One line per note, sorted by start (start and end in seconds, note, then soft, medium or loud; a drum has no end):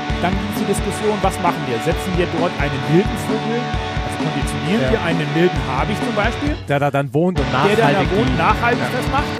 0.00 0.11 A3 medium
0.00 0.12 F#4 medium
0.07 0.99 D2 medium
0.07 0.54 A2 medium
0.07 0.56 D3 loud
0.07 0.27 A4 loud
0.07 0.27 D5 medium
0.07 0.27 F#5 loud
0.07 kick loud
0.07 open hi-hat medium
0.12 0.57 A3 loud
0.12 0.58 F#4 medium
0.31 0.50 A4 medium
0.31 0.50 D5 medium
0.31 0.50 A5 medium
0.31 kick medium
0.54 1.01 A2 medium
0.54 0.81 D3 medium
0.54 0.80 A3 medium
0.54 0.73 A4 medium
0.54 0.73 D5 medium
0.54 0.73 E5 medium
0.54 snare loud
0.54 open hi-hat soft
0.59 0.78 F#4 medium
0.78 1.03 A3 medium
0.78 1.03 F#4 medium
0.78 0.96 A4 medium
0.78 0.96 D5 medium
0.78 0.96 F#5 medium
0.78 kick medium
0.82 1.02 D3 medium
1.00 1.90 D2 medium
1.00 1.47 A2 medium
1.00 1.26 D3 medium
1.00 1.25 A3 medium
1.00 1.19 A4 loud
1.00 1.19 D5 medium
1.00 1.19 E5 loud
1.00 open hi-hat medium
1.04 1.22 F#4 medium
1.23 1.72 D3 medium
1.23 1.70 A3 medium
1.23 1.68 F#4 medium
1.23 1.42 A4 medium
1.23 1.42 D5 medium
1.23 1.42 F#5 medium
1.23 kick medium
1.46 1.65 A4 medium
1.46 1.65 D5 medium
1.46 1.65 F#5 medium
1.46 snare loud
1.46 open hi-hat medium
1.68 1.92 D3 medium
1.68 1.93 A3 medium
1.68 1.93 F#4 medium
1.68 1.87 A4 medium
1.68 1.87 D5 medium
1.68 1.87 F#5 medium
1.90 2.83 D2 medium
1.90 2.34 A2 medium
1.90 2.36 D3 medium
1.90 2.38 A3 medium
1.90 2.09 A4 loud
1.90 2.10 D5 medium
1.90 2.09 F#5 loud
1.90 kick loud
1.90 open hi-hat medium
1.94 2.39 F#4 loud
2.14 2.33 A4 medium
2.14 2.33 D5 medium
2.14 2.34 F#5 medium
2.14 kick medium
2.36 2.82 A2 medium
2.36 2.63 D3 medium
2.36 2.61 A3 medium
2.36 2.59 F#4 medium
2.36 2.56 A4 medium
2.36 2.56 D5 medium
2.36 2.56 F#5 medium
2.36 snare loud
2.36 open hi-hat medium
2.59 2.86 A3 medium
2.59 2.87 F#4 medium
2.59 2.78 A4 medium
2.59 2.78 D5 medium
2.59 2.78 F#5 medium
2.59 kick medium
2.63 2.84 D3 medium
2.82 3.73 D2 medium
2.82 3.30 A2 medium
2.82 3.09 D3 medium
2.82 3.07 A3 medium
2.82 3.01 A4 loud
2.82 3.01 D5 medium
2.82 3.01 F#5 loud
2.82 open hi-hat medium
2.87 3.06 F#4 loud
3.05 3.54 D3 medium
3.05 3.52 A3 medium
3.05 3.50 F#4 medium
3.05 3.25 A4 medium
3.05 3.25 D5 medium
3.05 3.25 A5 medium
3.05 kick medium
3.28 3.47 A4 medium
3.28 3.47 D5 medium
3.28 3.47 F#5 medium
3.28 snare loud
3.28 open hi-hat medium
3.51 3.75 D3 medium
3.51 3.76 A3 medium
3.51 3.77 F#4 medium
3.51 3.70 A4 medium
3.51 3.70 D5 medium
3.51 3.70 A5 medium
3.74 4.64 D2 medium
3.74 4.17 A2 loud
3.74 4.19 D3 medium
3.74 4.20 A3 loud
3.74 4.21 F#4 medium
3.74 3.92 A4 loud
3.74 3.93 D5 medium
3.74 3.93 A5 loud
3.74 kick loud
3.74 open hi-hat medium
3.96 4.15 A4 medium
3.96 4.15 D5 medium
3.96 4.15 F#5 medium
3.96 kick medium
4.18 4.64 A2 medium
4.18 4.44 D3 medium
4.18 4.42 A3 medium
4.18 4.40 F#4 medium
4.18 4.38 A4 medium
4.18 4.38 D5 medium
4.18 4.38 E5 medium
4.18 snare loud
4.18 open hi-hat medium
4.41 4.65 D3 medium
4.41 4.65 A3 medium
4.41 4.67 F#4 medium
4.41 4.60 A4 medium
4.41 4.60 D5 medium
4.41 4.60 F#5 medium
4.41 kick medium
4.64 5.10 D2 medium
4.64 5.11 A2 medium
4.64 4.87 D3 medium
4.64 4.86 A3 loud
4.64 4.84 F#4 medium
4.64 4.83 A4 loud
4.64 4.83 D5 loud
4.64 4.83 F#5 loud
4.64 open hi-hat medium
4.85 5.34 D3 medium
4.85 5.33 A3 medium
4.85 5.30 F#4 medium
4.85 5.06 D5 medium
4.85 kick medium
4.89 5.06 A4 medium
4.89 5.07 A5 medium
5.11 5.29 A4 medium
5.11 5.29 D5 medium
5.11 5.29 F#5 medium
5.11 snare loud
5.11 open hi-hat medium
5.32 5.54 D3 medium
5.32 5.55 A3 medium
5.32 5.55 F#4 medium
5.32 5.51 A4 medium
5.32 5.51 D5 medium
5.32 5.52 F#5 medium
5.53 6.23 D2 medium
5.53 5.98 A2 medium
5.53 5.99 D3 loud
5.53 6.01 A3 loud
5.53 6.02 F#4 loud
5.53 5.74 A4 loud
5.53 5.74 D5 medium
5.53 5.74 F#5 loud
5.53 kick loud
5.53 open hi-hat medium
5.78 5.97 A4 medium
5.78 5.97 D5 medium
5.78 5.97 A5 medium
5.78 kick medium
5.99 6.44 A2 medium
5.99 6.24 D3 medium
5.99 6.22 A3 medium
5.99 6.19 A4 medium
5.99 6.19 D5 medium
5.99 6.18 E5 medium
5.99 snare loud
5.99 open hi-hat medium
6.03 6.20 F#4 medium
6.21 6.45 A3 medium
6.21 6.44 F#4 medium
6.21 6.42 A4 medium
6.21 6.42 D5 medium
6.21 6.42 F#5 medium
6.21 kick medium
6.26 6.46 D3 medium
6.47 kick loud
6.47 crash medium
7.35 7.58 D2 medium
7.35 7.57 A2 loud
7.35 7.59 D3 loud
7.35 7.54 A4 loud
7.35 7.54 D5 loud
7.35 7.54 F#5 loud
7.35 kick loud
7.35 crash loud
7.35 crash medium
7.58 7.82 D2 medium
7.58 7.82 A2 medium
7.58 7.83 D3 loud
7.58 7.77 A4 loud
7.58 7.77 D5 loud
7.58 7.77 F#5 loud
7.58 crash medium
7.82 8.04 D2 medium
7.82 8.04 A2 medium
7.82 8.06 D3 medium
7.82 8.00 A4 medium
7.82 8.00 D5 medium
7.82 8.00 A5 medium
7.82 snare loud
7.82 crash medium
7.96 snare soft
8.04 8.26 D2 medium
8.04 8.27 A2 loud
8.04 8.28 D3 loud
8.04 8.22 A4 medium
8.04 8.22 D5 medium
8.04 8.22 A5 loud
8.04 kick medium
8.04 crash medium
8.27 8.50 D2 medium
8.27 8.50 A2 medium
8.27 8.51 D3 medium
8.27 8.45 A4 medium
8.27 8.45 D5 medium
8.27 8.45 F#5 medium
8.27 kick loud
8.27 crash medium
8.49 8.73 D2 medium
8.49 8.73 A2 loud
8.49 8.74 D3 medium
8.49 8.68 A4 medium
8.49 8.67 D5 medium
8.49 8.68 A5 medium
8.49 kick medium
8.49 crash medium
8.72 8.96 D2 loud
8.72 8.97 A2 loud
8.72 8.97 D3 loud
8.72 8.91 A4 loud
8.72 8.91 D5 loud
8.72 8.91 F#5 loud
8.72 snare loud
8.72 crash medium
8.95 9.17 D2 medium
8.95 9.18 A2 loud
8.95 9.19 D3 medium
8.95 9.14 A4 medium
8.95 9.13 D5 medium
8.95 9.14 F#5 medium
8.95 crash medium
9.07 kick medium
9.18 9.38 D2 loud
9.18 9.38 A2 loud
9.18 9.38 D3 loud
9.18 9.36 A4 loud
9.18 9.36 D5 loud
9.18 9.36 F#5 loud
9.18 kick loud
9.18 crash medium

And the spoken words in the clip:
dann ging es die Diskussion, was machen wir? Setzen wir dort einen wilden Vogel, also konditionieren Ja. wir einen wilden Habicht zum Beispiel, Der da dann wohnt und der nachhaltig dann da wohnt, die, nachhaltig ja. das macht.